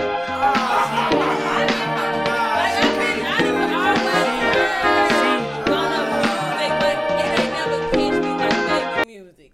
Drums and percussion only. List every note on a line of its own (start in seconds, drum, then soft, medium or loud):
0.27 closed hi-hat medium
0.42 closed hi-hat soft
0.54 kick medium
0.54 snare medium
0.54 clap medium
0.54 closed hi-hat loud
0.54 tambourine medium
0.83 open hi-hat medium
1.00 closed hi-hat soft
1.12 kick loud
1.12 closed hi-hat medium
1.40 closed hi-hat medium
1.56 closed hi-hat soft
1.68 kick loud
1.68 snare loud
1.68 clap medium
1.68 closed hi-hat medium
1.68 tambourine medium
1.97 closed hi-hat medium
2.13 closed hi-hat soft
2.26 kick loud
2.26 closed hi-hat medium
2.54 closed hi-hat medium
2.69 closed hi-hat soft
2.82 kick loud
2.82 snare loud
2.82 clap medium
2.82 closed hi-hat loud
2.82 tambourine medium
3.10 open hi-hat medium
3.27 closed hi-hat soft
3.39 kick loud
3.39 closed hi-hat medium
3.67 closed hi-hat medium
3.83 closed hi-hat soft
3.95 kick loud
3.95 snare loud
3.95 clap medium
3.95 closed hi-hat medium
3.95 tambourine loud
4.25 closed hi-hat medium
4.41 closed hi-hat soft
4.53 kick loud
4.53 closed hi-hat medium
4.69 closed hi-hat soft
4.82 closed hi-hat medium
4.97 closed hi-hat soft
5.09 kick loud
5.09 snare loud
5.09 clap medium
5.09 closed hi-hat medium
5.09 tambourine medium
5.38 open hi-hat medium
5.54 closed hi-hat soft
5.67 kick loud
5.67 closed hi-hat medium
5.96 closed hi-hat medium
6.11 closed hi-hat medium
6.23 kick loud
6.23 snare loud
6.23 clap medium
6.23 closed hi-hat medium
6.23 tambourine medium
6.40 closed hi-hat soft
6.52 closed hi-hat medium
6.69 closed hi-hat soft
6.81 kick medium
6.81 closed hi-hat medium
7.09 closed hi-hat medium
7.24 snare soft
7.24 closed hi-hat soft
7.37 kick loud
7.37 snare loud
7.37 clap medium
7.37 closed hi-hat medium
7.37 tambourine medium
7.53 closed hi-hat soft
7.65 open hi-hat medium
7.82 closed hi-hat soft
7.94 kick loud
7.94 closed hi-hat medium
8.23 closed hi-hat medium
8.38 closed hi-hat medium
8.51 kick loud
8.51 snare loud
8.51 clap medium
8.51 closed hi-hat medium
8.51 tambourine medium
8.80 closed hi-hat medium
8.96 closed hi-hat soft